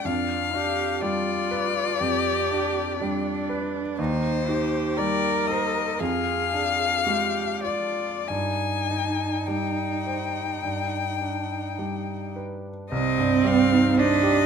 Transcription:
0.05 1.97 F2 medium
0.05 0.57 D4 medium
0.05 1.03 F5 medium
0.54 1.32 D4 medium
0.54 1.03 G4 medium
1.01 1.81 G3 soft
1.01 2.01 F4 medium
1.01 3.48 D5 medium
1.51 2.31 B4 soft
1.99 3.94 F2 medium
1.99 2.99 G4 medium
2.52 3.30 D4 soft
3.01 3.79 G3 soft
3.01 4.01 D4 medium
3.49 3.99 B4 soft
3.98 5.96 D#2 medium
3.98 4.51 D#4 medium
3.98 4.98 C5 medium
4.48 5.28 D#4 soft
4.48 4.99 G4 medium
4.97 5.80 G3 medium
4.97 6.00 A#4 medium
4.97 5.49 D5 medium
5.47 6.01 C5 soft
5.47 6.01 D#5 medium
5.99 8.25 F2 soft
5.99 7.05 G#4 medium
5.99 7.64 F5 medium
6.53 7.41 D4 soft
7.05 8.04 G#3 soft
7.05 7.66 G4 medium
7.64 8.31 F4 soft
7.64 8.30 D5 medium
7.64 8.29 D5 soft
8.28 10.60 G2 soft
8.28 12.36 D#4 soft
8.28 9.48 G#5 medium
8.90 9.82 D#4 soft
9.47 10.40 G3 soft
9.47 12.35 G5 medium
10.06 10.64 C5 soft
10.62 12.87 G2 soft
11.21 12.13 D4 soft
11.79 12.70 G3 soft
12.36 12.92 B4 soft
12.91 14.46 C2 medium
12.91 14.00 C4 medium
12.91 13.48 D#5 medium
13.18 13.62 G2 medium
13.44 13.88 G3 medium
13.44 13.99 F5 medium
13.72 14.15 D#4 medium
13.98 14.46 D4 medium
13.98 14.40 C5 medium
13.98 14.46 D#5 medium
14.23 14.46 G4 medium

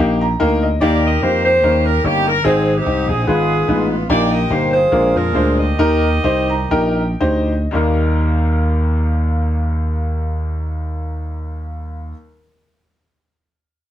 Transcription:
0.00 0.34 A#1 loud
0.00 0.24 A#3 medium
0.00 0.36 A#3 medium
0.00 0.24 D#4 medium
0.00 0.36 D#4 medium
0.00 0.24 G4 loud
0.00 0.40 G4 loud
0.21 0.39 A#5 medium
0.40 0.75 D2 loud
0.40 0.65 A#3 medium
0.40 0.65 D#4 medium
0.40 0.65 A#4 loud
0.40 0.61 G5 medium
0.63 0.80 D#5 medium
0.81 1.16 D#2 loud
0.81 1.41 D#3 medium
0.81 1.06 A#3 medium
0.81 1.06 D#4 medium
0.81 1.44 G4 medium
0.81 1.06 G4 loud
0.81 1.59 A#4 medium
0.81 1.02 D5 loud
1.05 1.22 D#5 loud
1.23 1.57 F2 loud
1.23 1.47 A#3 medium
1.23 1.48 D#4 medium
1.23 1.48 G4 medium
1.23 1.44 C5 loud
1.45 2.04 G4 medium
1.45 1.83 C5 loud
1.63 1.98 D#2 medium
1.63 2.23 D#3 medium
1.63 1.88 G3 medium
1.63 1.88 A#3 medium
1.63 1.88 C#4 medium
1.63 1.88 D#4 medium
1.63 1.88 A#4 medium
1.86 2.04 A#4 loud
2.04 2.39 G1 loud
2.04 2.29 G3 medium
2.04 2.29 A#3 medium
2.04 2.29 C#4 medium
2.04 2.29 D#4 medium
2.04 2.27 G4 loud
2.04 2.29 C#5 medium
2.27 2.45 A#4 loud
2.45 2.80 G#1 loud
2.45 3.05 G#2 medium
2.45 2.70 C4 loud
2.45 2.76 C4 medium
2.45 2.70 D#4 medium
2.45 2.76 D#4 medium
2.45 2.77 G#4 loud
2.45 2.70 G#4 loud
2.77 3.24 C4 medium
2.77 3.24 D#4 medium
2.77 3.09 G4 loud
2.86 3.05 C2 loud
2.86 3.11 C4 medium
2.86 3.11 D#4 medium
2.86 3.11 G4 medium
3.09 3.24 A#1 medium
3.09 3.27 G#4 medium
3.27 3.62 G#1 loud
3.27 3.87 G#2 medium
3.27 3.52 G#3 medium
3.27 3.52 B3 medium
3.27 4.05 B3 medium
3.27 3.52 D#4 medium
3.27 3.52 F4 medium
3.27 4.05 F4 medium
3.27 3.87 G#4 loud
3.27 3.52 B4 medium
3.68 4.03 A1 loud
3.68 3.93 G#3 medium
3.68 3.93 B3 medium
3.68 3.93 D#4 medium
3.68 3.93 F4 medium
3.68 3.93 B4 medium
4.09 4.44 A#1 loud
4.09 4.69 A#2 medium
4.09 4.34 A#3 loud
4.09 4.34 D#4 medium
4.09 4.88 G4 medium
4.09 4.34 G4 loud
4.09 4.88 A#4 medium
4.09 4.30 D5 loud
4.32 4.50 D#5 loud
4.50 4.86 G1 loud
4.50 4.76 A#3 medium
4.50 4.76 D#4 medium
4.50 4.76 G4 medium
4.50 4.73 C5 medium
4.74 5.15 F4 medium
4.74 5.55 G#4 medium
4.74 5.13 C5 loud
4.92 5.12 A#1 loud
4.92 5.55 A#2 medium
4.92 5.18 G#3 medium
4.92 5.18 A#3 medium
4.92 5.18 D4 medium
4.92 5.18 F4 medium
4.92 5.18 A#4 medium
5.16 5.32 F2 medium
5.16 5.75 D4 medium
5.16 5.75 F4 medium
5.16 5.58 A#4 loud
5.35 5.72 D2 loud
5.35 5.61 G#3 medium
5.35 5.61 A#3 medium
5.35 5.61 D4 medium
5.35 5.61 F4 medium
5.35 5.61 C5 medium
5.59 7.18 G4 medium
5.59 7.17 A#4 medium
5.59 7.21 D#5 loud
5.79 6.17 D#2 loud
5.79 6.46 D#3 medium
5.79 6.06 D#4 loud
5.79 6.06 G4 medium
5.79 6.06 A#4 loud
6.24 6.64 C2 loud
6.24 6.52 D#4 medium
6.24 6.52 G4 medium
6.24 6.52 C5 medium
6.49 6.70 A#5 medium
6.71 7.14 A#1 loud
6.71 7.01 D#4 medium
6.71 7.01 G4 medium
6.71 7.01 A#4 medium
6.71 7.18 G5 medium
7.20 7.66 D2 loud
7.20 7.52 D#4 medium
7.20 7.52 G4 medium
7.20 7.52 C5 medium
7.20 7.70 D#5 medium
7.71 12.11 D#2 medium
7.71 12.12 D#2 loud
7.71 12.09 G3 medium
7.71 12.10 A#3 medium
7.71 12.12 D#4 medium
7.75 12.13 A#4 medium

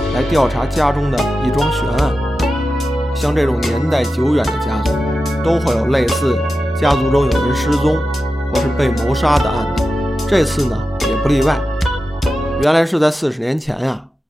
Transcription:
0.00 1.13 F#1 medium
0.00 1.17 F#3 medium
0.00 1.16 C#4 soft
0.00 1.17 C#4 soft
0.00 1.17 E4 soft
0.00 1.16 F#4 soft
0.00 1.17 A4 medium
0.00 1.20 A4 soft
0.00 1.19 C#5 medium
0.00 1.17 E5 medium
0.35 closed hi-hat soft
0.76 closed hi-hat soft
1.16 1.95 G#1 medium
1.16 2.36 G#2 soft
1.16 2.41 F#3 medium
1.16 2.40 C4 soft
1.16 2.41 C4 soft
1.16 2.40 D#4 soft
1.16 2.38 D#4 soft
1.16 2.40 F#4 soft
1.16 2.40 G#4 soft
1.16 2.41 G#4 medium
1.16 1.60 G#4 medium
1.16 2.41 D#5 medium
1.16 cross-stick medium
1.16 closed hi-hat medium
1.58 2.42 A#4 medium
1.58 closed hi-hat soft
1.98 2.37 C2 medium
1.98 kick medium
1.98 closed hi-hat soft
2.39 3.59 C#2 medium
2.39 3.60 C#3 soft
2.39 4.82 B3 soft
2.39 4.82 B3 medium
2.39 4.82 C#4 soft
2.39 2.46 D#4 soft
2.39 4.82 E4 soft
2.39 4.82 B4 soft
2.39 3.30 B4 medium
2.39 4.83 C#5 medium
2.39 4.83 G#5 soft
2.39 kick medium
2.39 closed hi-hat medium
2.47 4.85 E4 soft
2.80 closed hi-hat soft
3.21 closed hi-hat soft
3.63 4.41 E2 medium
3.63 cross-stick medium
3.63 closed hi-hat medium
4.04 closed hi-hat soft
4.44 4.83 C#2 medium
4.44 6.11 A4 medium
4.44 closed hi-hat soft
4.85 6.05 D2 medium
4.85 7.28 D3 soft
4.85 6.05 D3 medium
4.85 7.27 A3 medium
4.85 7.28 A3 medium
4.85 7.28 C#4 soft
4.85 7.28 D4 medium
4.85 7.28 F#4 soft
4.85 4.92 B4 soft
4.85 7.28 C#5 medium
4.85 kick medium
4.85 closed hi-hat medium
4.92 7.31 C#5 medium
5.26 closed hi-hat soft
5.67 cross-stick soft
5.67 closed hi-hat soft
6.08 6.86 E2 medium
6.08 6.85 C#5 medium
6.08 cross-stick medium
6.08 closed hi-hat medium
6.50 closed hi-hat soft
6.85 6.91 C5 medium
6.91 7.29 B1 medium
6.91 7.34 C#5 medium
6.91 kick medium
6.91 closed hi-hat soft
7.31 8.51 C#2 medium
7.31 8.51 C#3 soft
7.31 8.55 G#3 soft
7.31 8.53 B3 medium
7.31 8.53 C#4 medium
7.31 8.54 C#4 soft
7.31 8.55 F#4 soft
7.31 8.55 G#4 soft
7.31 8.54 B4 medium
7.31 9.40 B4 medium
7.31 8.54 C#5 medium
7.31 kick medium
7.31 closed hi-hat medium
7.72 closed hi-hat soft
8.14 closed hi-hat soft
8.54 9.32 C#2 medium
8.54 9.74 C#3 medium
8.54 9.78 F3 medium
8.54 9.77 B3 medium
8.54 9.75 C#4 medium
8.54 9.77 C#4 medium
8.54 9.78 F4 medium
8.54 9.78 B4 medium
8.54 9.78 C#5 medium
8.54 9.78 G#5 medium
8.54 cross-stick medium
8.54 closed hi-hat medium
8.97 closed hi-hat soft
9.36 9.74 F1 medium
9.36 11.04 A4 medium
9.36 kick medium
9.36 closed hi-hat soft
9.76 10.97 F#1 medium
9.76 12.20 F#3 soft
9.76 12.19 A3 soft
9.76 12.19 C#4 soft
9.76 12.20 C#4 soft
9.76 12.19 E4 soft
9.76 12.20 E4 soft
9.76 12.20 F#4 soft
9.76 12.20 A4 medium
9.76 12.20 C#5 medium
9.76 kick medium
9.76 closed hi-hat medium
10.19 closed hi-hat soft
10.59 closed hi-hat soft
11.00 11.83 G#1 medium
11.00 11.85 C#5 medium
11.00 cross-stick medium
11.00 closed hi-hat medium
11.42 closed hi-hat soft
11.81 12.20 F#1 medium
11.81 kick medium
11.81 closed hi-hat soft
11.86 11.96 B4 medium
12.22 12.64 F1 medium
12.22 12.64 F3 medium
12.22 12.64 B3 medium
12.22 12.64 B3 soft
12.22 12.64 C#4 soft
12.22 12.64 F4 medium
12.22 12.30 G4 soft
12.22 12.64 G#4 soft
12.22 12.64 C#5 medium
12.22 kick medium
12.22 closed hi-hat medium
12.26 12.64 G#4 medium
12.26 12.64 C#5 medium

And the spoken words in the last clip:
来调查家中的一桩悬案，像这种年代久远的家族，都会有类似家族中有人失踪或是被谋杀的案子。这次呢也不例外。原来是在四十年前呀，